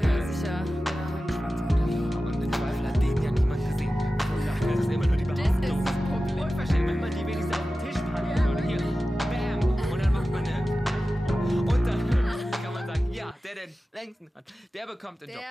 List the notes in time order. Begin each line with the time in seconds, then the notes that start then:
0.02 D#2 D#3 F#3 C#4 F4 F5 C#6 D#6, kick, closed hi-hat
0.45 closed hi-hat
0.67 closed hi-hat
0.87 clap, closed hi-hat
1.08 closed hi-hat
1.28 A#1, closed hi-hat
1.50 closed hi-hat
1.69 D#3 G#3 A#3 F4 G#4 A#5, kick, closed hi-hat
1.92 closed hi-hat
2.12 closed hi-hat
2.33 closed hi-hat
2.54 clap, closed hi-hat
2.94 B2 G#3 A#3 F#4 F#5 B5, kick, closed hi-hat
3.16 G#1, closed hi-hat
3.37 kick, closed hi-hat
3.78 closed hi-hat
4.00 closed hi-hat
4.20 clap, closed hi-hat
4.42 closed hi-hat
4.60 F#1 A#2 F#3 G#3 F4 F5 G#5, closed hi-hat
4.83 closed hi-hat
5.03 kick, closed hi-hat
5.25 closed hi-hat
5.45 F#1, kick, closed hi-hat
5.67 closed hi-hat
5.87 clap, closed hi-hat
6.29 closed hi-hat
6.50 closed hi-hat
6.68 D#2 D#3 F#3 C#4 F4 D#5 F5 C#6, kick, closed hi-hat
7.12 closed hi-hat
7.33 closed hi-hat
7.53 clap, closed hi-hat
7.75 closed hi-hat
7.95 A#1, closed hi-hat
8.17 closed hi-hat
8.35 D#3 G#3 A#3 F4 G#4 A#5, kick, closed hi-hat
8.58 closed hi-hat
8.79 closed hi-hat
9.00 closed hi-hat
9.20 clap, closed hi-hat
9.60 B2 G#3 A#3 F#4 F#5 A#5, kick, closed hi-hat
9.83 G#1, closed hi-hat
10.03 kick, closed hi-hat
10.25 closed hi-hat
10.45 closed hi-hat
10.67 closed hi-hat
10.87 clap, closed hi-hat
11.08 closed hi-hat
11.27 F#1 A#2 F#3 G#3 F4 F5, closed hi-hat
11.50 closed hi-hat
11.70 A#1, kick, closed hi-hat
11.92 closed hi-hat
12.12 A#1, kick, closed hi-hat
12.33 closed hi-hat
12.53 clap, closed hi-hat
12.75 closed hi-hat
12.95 kick, closed hi-hat
13.17 closed hi-hat